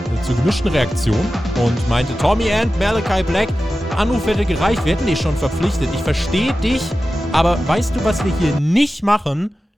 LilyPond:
<<
  \new Staff \with { instrumentName = "Supersaw synth" } { \time 4/4 \key a \minor \tempo 4 = 140 f'16 <c'' e''>16 f'16 f'16 r16 f'16 f'16 <f' d''>16 f'16 f'16 <a' c''>16 f'16 f'16 f'16 <e' g'>16 f'16 | <g' b'>16 e'16 e'16 e'16 <g' b'>16 e'16 <b' d''>16 e'16 e'16 <e' c''>16 e'16 <g' b'>16 e'16 e'16 <g' b'>16 e'16 | e'16 <b' d''>16 e'16 e'16 r16 e'16 e'16 <g' e''>16 e'16 e'16 <b' d''>16 e'16 e'16 e'16 <g' b'>16 e'16 | <a' c''>16 e'16 e'16 e'16 <a' c''>16 e'16 <c'' e''>16 e'16 e'16 <b' d''>16 e'16 <a' c''>16 e'16 e'16 <a' c''>16 e'16 |
e'16 <c'' e''>16 e'16 e'16 r16 e'16 e'16 <c'' e''>16 e'16 e'16 <b' d''>16 e'16 e'16 e'16 <g' b'>16 e'16 | }
  \new Staff \with { instrumentName = "Grand piano" } { \time 4/4 \key a \minor f'16 e''16 f'16 f'16 r16 f'16 f'16 d''16 f'16 f'16 c''16 f'16 f'16 f'16 g'16 f'16 | b'16 e'16 e'16 e'16 b'16 e'16 d''16 e'16 e'16 c''16 e'16 b'16 e'16 e'16 b'16 e'16 | e'16 d''16 e'16 e'16 r16 e'16 e'16 e''16 e'16 e'16 d''16 e'16 e'16 e'16 b'16 e'16 | c''16 e'16 e'16 e'16 c''16 e'16 e''16 e'16 e'16 d''16 e'16 c''16 e'16 e'16 c''16 e'16 |
r16 e''16 e'16 e'16 r16 e'16 e'16 e''16 e'16 e'16 d''16 e'16 e'16 e'16 b'16 e'16 | }
  \new Staff \with { instrumentName = "Ambient pad" } { \time 4/4 \key a \minor <g c' f'>1 | <e e' g' b'>1~ | <e e' g' b'>1 | <c a b>1~ |
<c a b>1 | }
  \new Staff \with { instrumentName = "Analog synth bass" } { \clef bass \time 4/4 \key a \minor r16 f,16 c,16 f,16 r16 f,16 f,16 f,16 r16 f,16 f,16 f,16 r16 g,16 f,16 f,16 | r16 e,16 d,16 e,16 r16 e,16 e,16 e,16 r16 e,16 e,16 e,16 r16 e,16 e,16 e,16 | r16 e,16 d,16 e,16 r16 e,16 e,16 e,16 r16 e,16 e,16 e,16 r16 e,16 e,16 e,16 | r16 e,16 d,16 e,16 r16 e,16 e,16 e,16 r16 e,16 e,16 e,16 r16 e,16 e,16 e,16 |
r16 e,16 d,16 e,16 r16 e,16 e,16 e,16 r16 e,16 e,16 e,16 r16 e,16 e,16 e,16 | }
  \new DrumStaff \with { instrumentName = "Drums" } \drummode { \time 4/4 <hh bd>16 hh16 hho16 hh16 <hc hh bd>16 hh16 hho16 hh16 <hh bd>16 hh16 <hho bd sn>16 <hho sn>16 <hc hh bd sn>16 <hh sn>16 <hho sn>16 <hh sn>16 | <cymc hh bd>16 hh16 hho16 hh16 <hc hh bd>16 hh16 hho16 hh16 <hh bd>16 hh16 hho16 hh16 <hc hh bd>16 hh16 hho16 hh16 | <hh bd>16 hh16 hho16 hh16 <hc hh bd>16 hh16 hho16 hh16 <hh bd>16 hh16 <hho bd>16 hh16 <hc hh bd>16 hh16 hho16 hh16 | <hh bd>16 hh16 hho16 hh16 <hc hh bd>16 hh16 hho16 hh16 <hh bd>16 hh16 hho16 hh16 <hc hh bd>16 hh16 hho16 hh16 |
<hh bd>16 hh16 hho16 hh16 <hc hh bd>16 hh16 hho16 hh16 <hh bd>16 hh16 <hho bd>16 hh16 <hc hh bd>16 hh16 hho16 hh16 | }
>>